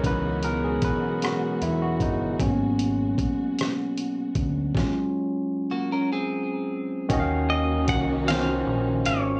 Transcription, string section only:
\new Staff \with { instrumentName = "String section" } { \time 6/8 \key dis \phrygian \tempo 4. = 51 << { <b, gis fis'>2.~ | <b, gis fis'>2. | r2. | <dis ais fis'>2. | } \\ { <e cis' dis'>2. | r2. | r2. | <cis' dis'>2. | } >> }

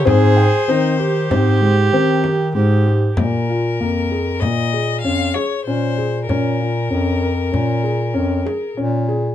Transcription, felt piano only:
\new Staff \with { instrumentName = "Felt piano" } { \time 5/4 \key bes \dorian \tempo 4 = 96 c'8 g''8 c'8 g'8 c'8 aes8 c'8 g'8 aes8 g'8 | bes8 f'8 bes8 aes'8 bes8 aes'8 des'8 aes'8 des'8 aes'8 | des'8 f'8 des'8 bes'8 des'8 aes'8 des'8 aes'8 des'8 aes'8 | }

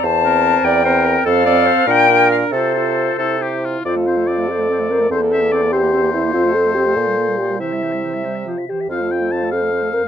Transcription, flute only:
\new Staff \with { instrumentName = "Flute" } { \time 6/8 \key f \major \tempo 4. = 95 a''4. g''4. | f''4. g''4 f''8 | c''2~ c''8 r8 | c''16 a'16 c''16 a'16 c''16 a'16 c''16 a'16 c''16 a'16 c''16 a'16 |
c''16 bes'16 c''16 bes'16 c''16 bes'16 c''16 bes'16 c''16 bes'16 c''16 bes'16 | c''16 a'16 c''16 a'16 c''16 a'16 d''16 bes'16 d''16 bes'16 d''16 bes'16 | c''16 e''16 c''16 e''16 c''16 e''16 c''16 e''16 c''16 e''16 c''16 e''16 | c''16 a'16 c''16 a'16 c''16 a'16 c''16 a'16 c''16 a'16 c''16 r16 | }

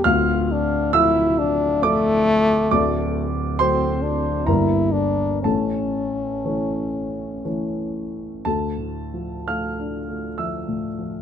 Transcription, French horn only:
\new Staff \with { instrumentName = "French horn" } { \time 3/4 \key d \minor \tempo 4 = 66 f'8 d'8 e'8 d'8 a4~ | a8 r8 c'8 d'8 e'8 d'8 | cis'2~ cis'8 r8 | r2. | }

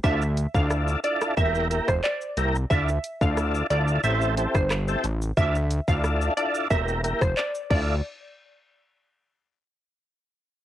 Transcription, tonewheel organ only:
\new Staff \with { instrumentName = "Tonewheel organ" } { \time 4/4 \key d \minor \tempo 4 = 90 <d' e' f' a'>16 r8 <d' e' f' a'>8. <d' e' f' a'>8 <bes e' g' bes'>8 <bes e' g' bes'>16 r8. <bes e' g' bes'>16 r16 | <d' e' f' a'>16 r8 <d' e' f' a'>8. <d' e' f' a'>8 <c' e' g' a'>8 <c' e' g' a'>16 r8 <c' e' g' a'>16 r8 | <d' e' f' a'>16 r8 <d' e' f' a'>8. <d' e' f' a'>8 <bes e' g' bes'>8 <bes e' g' bes'>16 r8. <d' e' f' a'>8 | r1 | }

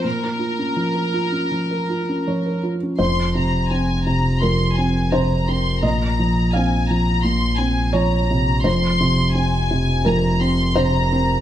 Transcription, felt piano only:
<<
  \new Staff \with { instrumentName = "Felt piano" } { \time 4/4 \key bes \minor \tempo 4 = 85 r2. des''4 | c''2 bes'4 c''4 | ees''4 f''4. r8 des''4 | c''2 bes'4 c''4 | }
  \new Staff \with { instrumentName = "Felt piano" } { \clef bass \time 4/4 \key bes \minor bes,16 bes'16 f'16 des'16 f16 bes'16 f'16 des'16 f16 bes'16 f'16 des'16 f16 bes'16 f'16 des'16 | f,8 c8 c'8 c8 f,8 c'8 c8 c'8 | bes,8 f8 c'8 f8 bes,8 c'8 f8 c8 | f,8 c8 c'8 c8 f,8 c'8 c8 c'8 | }
>>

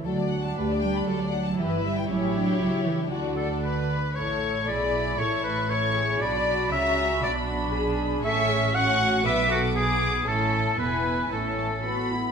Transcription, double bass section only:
\new Staff \with { instrumentName = "Double bass section" } { \clef bass \time 2/4 \key d \major \tempo 4 = 118 d,4 d,4 | d,4 g,,4 | a,,4 cis,4 | d,4. r8 |
\key a \major a,,4 b,,4 | a,,2 | b,,4 cis,4 | b,,2 |
a,,2 | b,,2 | a,,4 e,,4 | a,,4. r8 | }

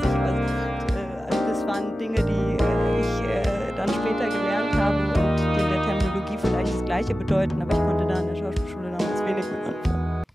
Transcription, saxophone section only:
\new Staff \with { instrumentName = "Saxophone section" } { \clef bass \time 6/8 \key c \minor \tempo 4. = 47 << { bes4. r4. | bes4 c'8 d'4. | ees'2 r4 | \key e \major r4. gis4 b8 | } \\ { <d ees>4. r4. | <ees f>4. <f aes>4. | <g bes>2 r4 | r4. <b, dis>4 gis8 | } >> }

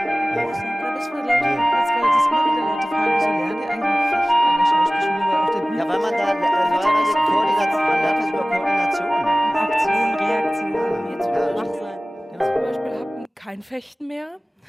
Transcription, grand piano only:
<<
  \new Staff \with { instrumentName = "Grand piano" } { \time 4/4 \key ees \lydian \tempo 4 = 199 <ees ees' ees''>4 <bes bes' bes''>8 <g g' g''>4 <ees' ees'' ees'''>4 <d' d'' d'''>8 | r8 <d' d'' d'''>4 <f' f'' f'''>4 <d' d'' d'''>4 <ees' ees'' ees'''>8 | <ees ees' ees''>8 <g g' g''>4 <ees' ees'' ees'''>8 <bes bes' bes''>8 <ees ees' ees''>4 <bes bes' bes''>8~ | <bes bes' bes''>8 <d' d'' d'''>4 <f' f'' f'''>4 <d' d'' d'''>4 <ees' ees'' ees'''>8 |
<ees ees' ees''>8 <g g' g''>4 <ees' ees'' ees'''>8 <bes bes' bes''>8 <ees ees' ees''>4 <bes bes' bes''>8~ | <bes bes' bes''>8 <d' d'' d'''>4 <f' f'' f'''>4 <d' d'' d'''>4 <ees' ees'' ees'''>8 | <ees ees' ees''>8 <g g' g''>4 <ees' ees'' ees'''>8 <bes bes' bes''>8 <ees ees' ees''>4 <bes bes' bes''>8~ | <bes bes' bes''>8 <d' d'' d'''>4 <f' f'' f'''>4 <d' d'' d'''>4 <ees' ees'' ees'''>8 |
<ees ees' ees''>8 <g g' g''>4 <ees' ees'' ees'''>8 <bes bes' bes''>8 <ees ees' ees''>4 <bes bes' bes''>8 | r4 <f' bes' d'' f''>8 <d' a' bes' d''>4. r4 | r4 <g' c'' ees'' g''>8 <ees' bes' c'' ees''>4. r4 | }
  \new Staff \with { instrumentName = "Grand piano" } { \clef bass \time 4/4 \key ees \lydian r1 | r1 | r1 | r1 |
r1 | r1 | r1 | r1 |
r1 | <g, f bes>2 <g, f bes>8 r4. | r4. <c ees bes>2~ <c ees bes>8 | }
>>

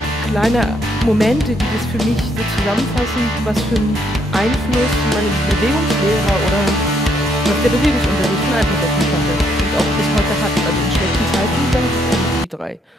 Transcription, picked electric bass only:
\new Staff \with { instrumentName = "Picked electric bass" } { \clef bass \time 4/4 \key d \lydian \tempo 4 = 154 d,8 d,8 b,,8 d,8 g,,8 g,,8 g,,8 g,,8 | e,,4 d,4 a,,8 a,,8 a,,8 d,8 | d,8 d,8 b,,8 d,8 g,,8 g,,8 d,8 d,8 | d,4 d,8 d,8 d,8 d,8 d,8 b,,8 |
d,4 d,8 d,8 d,8 d,8 d,8 b,,8 | d,4 d,8 d,8 d,8 d,8 d,8 b,,8 | d,4 d,8 d,8 d,8 d,8 d,8 b,,8 | e,,4 e,,8 e,,8 e,,8 e,,8 e,,8 d,8 | }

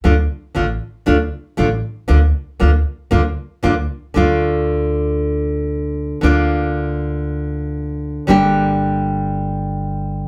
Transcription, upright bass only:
\new Staff \with { instrumentName = "Upright bass" } { \clef bass \time 4/4 \key d \minor \tempo 4 = 117 d,8 r8 a,,8 r8 d,8 r8 a,,8 r8 | d,8 r8 d,8 r8 d,8 r8 d,8 r8 | d,1 | d,1 |
g,,1 | }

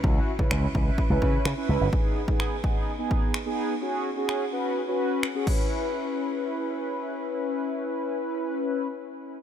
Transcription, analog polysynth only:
\new Staff \with { instrumentName = "Analog polysynth" } { \time 4/4 \key cis \minor \tempo 4 = 127 <cis' e' fis'>8 r16 <cis' e' b'>8 r16 <cis' e' b'>8 r16 <cis' e' b'>8. r16 <cis' e' b'>8 r16 | <dis' gis'>8 r16 <b dis' gis'>8 r16 <b dis' gis'>8 r16 <b dis' gis'>8. r16 <b dis' gis'>8 r16 | <cis' fis' gis'>8 r16 <cis' fis' gis'>8 r16 <cis' fis' b'>8 r16 <cis' fis' b'>8. r16 <cis' fis' gis'>16 <cis' e' b'>8~ | <cis' e' b'>1~ |
<cis' e' b'>1 | }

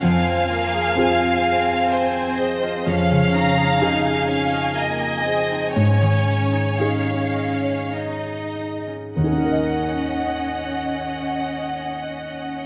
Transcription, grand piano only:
\new Staff \with { instrumentName = "Grand piano" } { \time 3/4 \key ees \dorian \tempo 4 = 60 f,4 <c' f' aes'>2 | f,4 <des ees' aes'>2 | aes,4 <des' ees' aes'>2 | <ees, ees des' ees' bes' ees''>2. | }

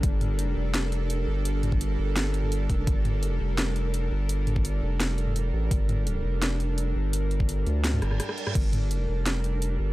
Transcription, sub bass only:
\new Staff \with { instrumentName = "Sub bass" } { \clef bass \time 4/4 \key g \minor \tempo 4 = 169 g,,4. f,,2 g,,8~ | g,,4. g,,2 f,,8 | g,,4. f,,2 g,,8~ | g,,4. f,,2 a,,8 |
g,,4. f,,2 g,,8~ | g,,4. d,4 g,,8 r4 | g,,4. f,,2 g,,8 | }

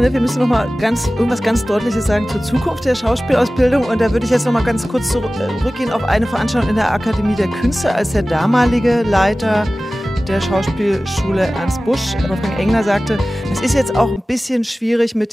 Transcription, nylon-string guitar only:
\new Staff \with { instrumentName = "Nylon-string guitar" } { \time 4/4 \key f \major \tempo 4 = 118 << { <c' d' f'>8 d'4. <bes a'>8 d'4. | <a c' a'>8 c'2. a'8 | <c' d' f'>8 d'4. <bes d' a'>8 d'4. | <a c' a'>8 c'2. a'8 |
<c' d' f'>8 d'4. <bes a'>8 d'4. | c'8 a8 c'8 c'8 c'2 | <f c' d' f'>8 c'8 f'8 d'8 d'8 bes8 g'8 d'8 | } \\ { d4 f4 g,4 g4 | f,4 f4 c4 f4 | r4 f4 g,4 a,8 g,8 | f,4 f4 c4 f4 |
d4 f4 g,4 g4 | f,4 f4 c4 r4 | d4 f4 g,4 g4 | } >> }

